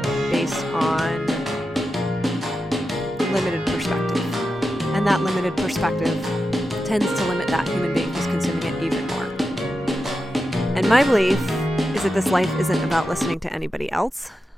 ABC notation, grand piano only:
X:1
M:4/4
L:1/8
Q:"Swing" 1/4=126
K:Db
V:1 name="Grand piano"
[A,DFAd] z [A,DFAd] z [A,DFAe] [A,DFAd] [A,DFAd] z | [B,=DFAB] z [B,DFAB] z [B,DFAB] [B,DFAc] [B,DFAB] z | [=G,B,E=GB] z [G,B,EGB] z [G,B,EGc] [G,B,EGc] [G,B,EGB] z | [A,CEAc] z [A,CEAB] z [A,CEAe] [A,CEAc] [A,CEAc] z |
[A,DFAd] z [A,DFAd] z [_CDFA_c] [CDFAc] [CDFAB] z | [G,B,DBd] z [B,DGBd] z [_C=DFAB] [CDFAB] [CDFAB] z | [B,EGBe] z [B,EGBe] z [EF=GBd] [EFGBd] [EFGBe] z |]
V:2 name="Grand piano" clef=bass
D,3 z4 z | B,,3 z4 z | B,,3 z4 z | A,,3 z4 z |
D,3 z D,3 z | D,3 z B,,3 z | E,3 z E,3 z |]